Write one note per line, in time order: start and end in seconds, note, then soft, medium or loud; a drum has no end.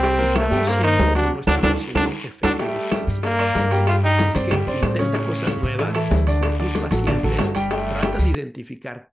0.00 0.45 C2 medium
0.00 0.16 G3 medium
0.00 0.38 C4 loud
0.00 0.16 G4 medium
0.00 0.16 G5 medium
0.00 high bongo medium
0.00 high conga soft
0.00 high timbale medium
0.00 long guiro medium
0.18 0.45 A#3 medium
0.18 0.45 A#4 medium
0.18 0.45 C5 medium
0.18 high conga soft
0.35 0.69 A3 loud
0.35 high bongo medium
0.35 high conga loud
0.35 high timbale medium
0.35 short guiro medium
0.35 claves medium
0.50 0.96 G2 medium
0.50 0.64 G3 medium
0.50 0.64 G4 medium
0.50 0.64 G5 medium
0.50 high conga soft
0.50 short guiro medium
0.67 0.80 A#3 medium
0.67 0.84 A#3 loud
0.67 0.80 A#4 medium
0.67 0.81 C5 medium
0.67 high bongo medium
0.67 high conga soft
0.67 high timbale medium
0.67 long guiro medium
0.83 1.09 A#3 medium
0.83 1.14 D#4 loud
0.83 1.09 A#4 medium
0.83 1.10 C5 medium
0.83 high conga soft
0.83 high timbale loud
0.83 claves medium
0.99 1.29 D2 loud
0.99 high bongo medium
0.99 low bongo medium
0.99 high conga medium
0.99 low timbale medium
0.99 short guiro medium
1.15 1.29 F#3 medium
1.15 1.31 D4 medium
1.15 1.29 F#4 medium
1.15 1.29 F#5 medium
1.15 high conga medium
1.15 high timbale medium
1.15 short guiro medium
1.47 1.59 D2 loud
1.47 1.58 D4 medium
1.47 1.56 D4 loud
1.47 1.58 F#4 loud
1.47 1.57 A4 medium
1.47 low bongo medium
1.47 high conga loud
1.47 high timbale loud
1.47 long guiro medium
1.47 claves loud
1.63 1.75 D2 loud
1.63 1.74 D4 medium
1.63 1.71 D4 loud
1.63 1.74 F#4 medium
1.63 1.74 A4 loud
1.63 low bongo loud
1.63 high conga loud
1.63 high timbale loud
1.63 long guiro medium
1.63 claves loud
1.95 2.07 D2 loud
1.95 2.06 D4 medium
1.95 2.04 D4 loud
1.95 2.06 F#4 medium
1.95 2.06 A4 medium
1.95 low bongo loud
1.95 high conga loud
1.95 high timbale medium
1.95 claves loud
2.43 2.55 D2 medium
2.43 2.54 D4 medium
2.43 2.52 D4 medium
2.43 2.54 F#4 loud
2.43 2.54 A4 loud
2.43 low bongo loud
2.43 high conga loud
2.43 high timbale loud
2.43 long guiro medium
2.43 claves loud
2.59 2.86 G3 medium
2.59 3.06 A3 medium
2.59 2.86 G4 medium
2.59 2.86 G5 medium
2.59 high bongo medium
2.59 high conga soft
2.59 high timbale medium
2.59 long guiro medium
2.76 high conga soft
2.91 3.17 G3 medium
2.91 3.18 G4 medium
2.91 3.18 G5 medium
2.91 high bongo medium
2.91 high conga loud
2.91 high timbale medium
2.91 short guiro medium
2.91 claves medium
3.07 3.52 G2 medium
3.07 high conga soft
3.07 short guiro medium
3.23 3.37 A#3 medium
3.23 3.84 A#3 loud
3.23 3.37 A#4 medium
3.23 3.37 D5 medium
3.23 high bongo medium
3.23 high conga soft
3.23 high timbale medium
3.23 long guiro medium
3.39 3.66 A#3 medium
3.39 3.66 A#4 medium
3.39 3.66 D5 medium
3.39 high conga soft
3.39 high timbale medium
3.39 claves medium
3.55 4.30 G2 medium
3.55 high bongo medium
3.55 low bongo medium
3.55 high conga medium
3.55 short guiro medium
3.71 3.98 G3 medium
3.71 3.98 G4 medium
3.71 3.98 G5 medium
3.71 high timbale medium
3.71 short guiro medium
3.87 3.95 F4 medium
3.87 high bongo medium
3.87 high conga soft
3.87 high timbale medium
3.87 long guiro medium
3.87 claves medium
4.03 4.30 G3 medium
4.03 4.33 D#4 loud
4.03 4.30 G4 medium
4.03 4.30 G5 medium
4.03 high bongo soft
4.03 high conga soft
4.19 high bongo medium
4.19 high conga medium
4.19 high timbale medium
4.19 short guiro medium
4.34 4.65 G2 medium
4.34 4.48 C4 medium
4.34 4.48 C5 medium
4.34 4.49 D5 medium
4.34 high bongo soft
4.34 high conga medium
4.34 high timbale medium
4.34 short guiro medium
4.51 4.64 G3 medium
4.51 4.65 G4 medium
4.51 4.65 G5 medium
4.51 high bongo medium
4.51 high conga soft
4.51 low conga medium
4.51 high timbale medium
4.51 long guiro medium
4.51 claves medium
4.67 4.82 G2 medium
4.67 4.93 C4 medium
4.67 4.94 C5 medium
4.67 4.94 D5 medium
4.67 high bongo soft
4.67 high conga soft
4.83 5.57 A2 medium
4.83 high bongo medium
4.83 low bongo medium
4.83 high conga medium
4.83 high timbale medium
4.83 low timbale medium
4.83 short guiro medium
4.83 claves medium
4.99 5.12 C#3 medium
4.99 5.13 C#4 medium
4.99 5.13 C#5 medium
4.99 high conga medium
4.99 high timbale medium
4.99 short guiro medium
5.15 5.41 C#3 medium
5.15 5.42 C#4 medium
5.15 5.42 C#5 medium
5.15 high bongo medium
5.15 high conga soft
5.15 high timbale medium
5.15 long guiro medium
5.32 high conga soft
5.47 5.73 C#3 medium
5.47 5.73 C#4 medium
5.47 5.74 C#5 medium
5.47 high bongo medium
5.47 high conga loud
5.47 high timbale medium
5.47 short guiro medium
5.47 claves medium
5.63 6.08 A2 medium
5.63 high conga soft
5.63 short guiro medium
5.79 5.92 E3 medium
5.79 5.92 E4 medium
5.79 5.92 A4 medium
5.79 high bongo medium
5.79 high conga soft
5.79 high timbale medium
5.79 long guiro medium
5.95 6.21 E3 medium
5.95 6.22 E4 medium
5.95 6.22 A4 medium
5.95 high conga soft
5.95 high timbale medium
5.95 claves medium
6.11 6.85 D2 medium
6.11 high bongo medium
6.11 low bongo medium
6.11 high conga medium
6.11 low timbale medium
6.11 short guiro medium
6.27 6.53 D3 medium
6.27 6.53 D4 medium
6.27 6.54 D5 medium
6.27 high timbale medium
6.27 short guiro medium
6.43 high bongo medium
6.43 high conga soft
6.43 high timbale medium
6.43 long guiro medium
6.43 claves medium
6.59 6.85 D3 medium
6.59 6.86 D4 medium
6.59 6.86 D5 medium
6.59 high bongo soft
6.59 high conga soft
6.75 high bongo medium
6.75 high conga medium
6.75 high timbale medium
6.75 short guiro medium
6.91 7.21 A1 medium
6.91 7.04 F#3 medium
6.91 7.05 F#4 medium
6.91 7.05 A4 medium
6.91 high bongo soft
6.91 high conga loud
6.91 high timbale medium
6.91 short guiro medium
7.07 7.20 D3 medium
7.07 7.20 D4 medium
7.07 7.21 D5 medium
7.07 high bongo medium
7.07 high conga soft
7.07 low conga medium
7.07 high timbale medium
7.07 long guiro medium
7.07 claves medium
7.23 7.38 A1 medium
7.23 7.50 F#3 medium
7.23 7.50 F#4 medium
7.23 7.50 A4 medium
7.23 high bongo soft
7.23 high conga soft
7.23 low conga medium
7.38 8.13 G1 medium
7.38 high bongo medium
7.38 low bongo medium
7.38 high conga medium
7.38 high timbale medium
7.38 low timbale medium
7.38 short guiro medium
7.38 claves medium
7.55 7.68 G3 medium
7.55 7.69 G4 medium
7.55 7.68 G5 medium
7.55 high conga medium
7.55 high timbale medium
7.55 short guiro medium
7.71 7.97 G3 medium
7.71 8.16 A3 medium
7.71 7.97 G4 medium
7.71 7.98 G5 medium
7.71 high bongo medium
7.71 high conga soft
7.71 high timbale medium
7.71 long guiro medium
7.87 high conga soft
8.02 8.29 G3 medium
8.02 8.29 G4 medium
8.02 8.29 G5 medium
8.02 high bongo medium
8.02 high conga loud
8.02 high timbale medium
8.02 short guiro medium
8.02 claves medium
8.19 8.35 D2 medium
8.19 high conga soft
8.19 short guiro medium